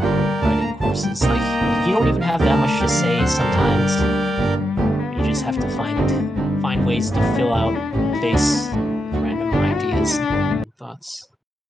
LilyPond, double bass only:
\new Staff \with { instrumentName = "Double bass" } { \clef bass \time 3/4 \key g \minor \tempo 4 = 152 g,,8 r8 d,8 r8 g,,8 r8 | c,8 r8 g,,8 r8 c,8 r8 | d,8 r8 d,8 r8 d,8 f,,8 | g,,8 r8 d,8 r8 g,,8 r8 |
\key g \major g,,8 r8 d,8 r8 g,,8 r8 | g,,8 r8 g,,8 r8 g,,8 g,,8 | a,,8 r8 e,,8 r8 a,,8 r8 | d,8 r8 a,,8 r8 d,8 r8 |
g,,8 r8 d,8 r8 g,,8 bes,,8 | }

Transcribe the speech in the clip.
writing courses. Like you don't even have that much to say sometimes, but you just have to find find ways to fill out space with random ideas and thoughts.